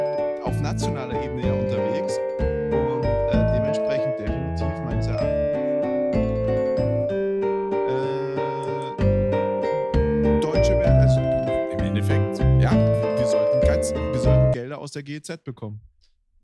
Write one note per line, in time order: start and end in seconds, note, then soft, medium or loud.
0.00 0.14 D3 medium
0.00 0.17 D4 soft
0.00 0.17 F#4 soft
0.00 0.17 A4 soft
0.06 0.12 D5 soft
0.13 0.20 D5 medium
0.18 0.68 D4 soft
0.18 0.68 F#4 soft
0.18 0.68 A4 soft
0.46 0.88 A1 medium
0.46 1.10 A3 soft
0.81 1.12 D4 soft
0.81 1.13 F#4 soft
0.81 1.13 A4 soft
1.12 1.32 D2 soft
1.12 1.38 D4 soft
1.12 1.39 F#4 soft
1.12 1.38 A4 soft
1.42 1.65 G1 medium
1.42 2.06 G3 medium
1.42 1.51 C5 medium
1.53 1.58 C5 soft
1.60 1.65 C5 soft
1.67 1.73 C5 soft
1.74 2.07 D4 soft
1.74 2.07 G4 soft
1.74 2.07 A#4 soft
1.74 1.81 C5 soft
1.82 1.90 C5 soft
1.91 1.95 C5 soft
1.97 2.02 C5 soft
2.04 2.12 C5 medium
2.08 2.59 D4 soft
2.08 2.60 G4 soft
2.08 2.59 A#4 soft
2.14 2.17 C5 soft
2.18 2.26 C5 soft
2.29 2.36 C5 soft
2.39 2.81 D2 medium
2.39 3.01 D3 medium
2.39 3.00 A#4 medium
2.71 3.02 D4 soft
2.71 3.03 G4 soft
2.71 3.03 A#4 soft
3.03 3.23 G1 medium
3.03 3.28 D4 soft
3.03 3.28 G4 soft
3.03 3.28 A#4 soft
3.03 3.32 D5 medium
3.33 3.54 A1 medium
3.33 3.94 A3 medium
3.33 3.39 D#5 medium
3.41 3.47 D#5 medium
3.48 3.56 D#5 medium
3.57 3.64 D#5 soft
3.65 3.96 E4 soft
3.65 3.97 A4 soft
3.65 3.96 C#5 soft
3.65 3.71 D#5 soft
3.73 3.79 D#5 soft
3.80 3.86 D#5 medium
3.87 3.92 D#5 medium
3.93 4.00 D#5 medium
3.97 4.47 E4 soft
3.97 4.48 A4 soft
3.97 4.47 C#5 soft
4.27 4.68 E2 medium
4.27 4.88 E3 medium
4.60 4.89 E4 soft
4.60 4.90 A4 soft
4.60 4.90 C#5 soft
4.91 5.10 A1 medium
4.91 5.15 E4 soft
4.91 5.15 A4 soft
4.91 5.15 C#5 soft
5.13 5.20 D#5 medium
5.18 5.41 D2 medium
5.18 5.82 D3 medium
5.18 6.09 D5 medium
5.53 5.81 C4 soft
5.53 5.82 D4 soft
5.53 5.82 F#4 soft
5.82 6.33 C4 soft
5.82 6.33 D4 soft
5.82 6.34 F#4 soft
6.13 6.55 A1 medium
6.13 6.75 A3 medium
6.13 6.20 C5 medium
6.23 6.28 C5 medium
6.29 6.34 C5 medium
6.36 6.43 C5 medium
6.45 6.77 C4 soft
6.45 6.77 D4 soft
6.45 6.78 F#4 soft
6.45 6.48 C5 medium
6.50 6.56 C5 medium
6.57 6.64 C5 medium
6.66 6.73 C5 medium
6.77 6.98 A1 medium
6.77 7.03 C4 soft
6.77 7.03 D4 soft
6.77 7.03 F#4 soft
6.77 7.06 D5 medium
7.09 7.71 G3 medium
7.09 8.65 G4 medium
7.41 7.70 D4 soft
7.41 7.71 G4 soft
7.41 7.71 A#4 soft
7.71 8.23 D4 soft
7.71 8.24 G4 soft
7.71 8.24 A#4 soft
8.03 8.66 D3 medium
8.36 8.65 D4 soft
8.36 8.66 G4 soft
8.36 8.66 A#4 soft
8.66 8.92 D4 soft
8.66 8.93 G4 soft
8.66 8.93 A#4 soft
8.98 9.22 G1 medium
8.98 9.61 G3 medium
8.98 9.60 C5 medium
9.32 9.60 D4 soft
9.32 9.61 G4 soft
9.32 9.62 A#4 medium
9.62 10.12 D4 soft
9.62 10.13 G4 soft
9.62 10.13 A#4 medium
9.62 9.78 C5 medium
9.94 10.34 D2 medium
9.94 10.54 D3 medium
9.94 10.52 A#4 medium
10.23 10.52 D4 soft
10.23 10.53 G4 soft
10.23 10.53 A#4 medium
10.53 10.75 A#1 medium
10.53 10.79 D4 soft
10.53 10.79 G4 soft
10.53 10.79 A#4 soft
10.53 10.84 D5 medium
10.84 11.07 C2 medium
10.84 11.45 C3 medium
10.84 10.90 E5 medium
10.91 10.99 E5 medium
11.00 11.06 E5 medium
11.07 11.13 E5 medium
11.15 11.45 E4 medium
11.15 11.46 G4 soft
11.15 11.46 C5 medium
11.15 11.22 E5 medium
11.24 11.30 E5 medium
11.32 11.37 E5 medium
11.39 11.42 E5 medium
11.43 11.97 E4 medium
11.43 11.97 G4 soft
11.43 11.51 E5 medium
11.47 11.97 C5 medium
11.79 12.19 G2 medium
11.79 12.39 G3 medium
12.10 12.38 E4 medium
12.10 12.38 G4 soft
12.10 12.38 C5 medium
12.39 12.60 C2 medium
12.39 12.64 E4 soft
12.39 12.64 G4 soft
12.39 12.64 C5 medium
12.71 12.92 A1 medium
12.71 13.31 A3 medium
12.71 12.79 D5 medium
12.80 12.86 D5 medium
12.87 12.93 D5 medium
12.94 13.01 D5 medium
13.02 13.31 D#4 soft
13.02 13.32 A4 soft
13.02 13.32 C5 medium
13.02 13.08 D5 medium
13.10 13.16 D5 medium
13.17 13.23 D5 medium
13.24 13.29 D5 medium
13.30 13.82 D#4 soft
13.30 13.83 A4 soft
13.30 13.83 C5 medium
13.30 13.37 D5 medium
13.38 13.44 D5 medium
13.47 13.52 D5 medium
13.53 13.59 D5 medium
13.62 14.03 D#2 medium
13.62 14.24 A3 medium
13.62 14.27 C5 medium
13.95 14.25 D#4 soft
13.95 14.25 A4 soft
13.95 14.26 C5 medium
14.23 14.44 C2 medium
14.23 14.50 D#4 soft
14.23 14.51 A4 soft
14.23 14.54 D#5 medium
14.28 14.51 C5 medium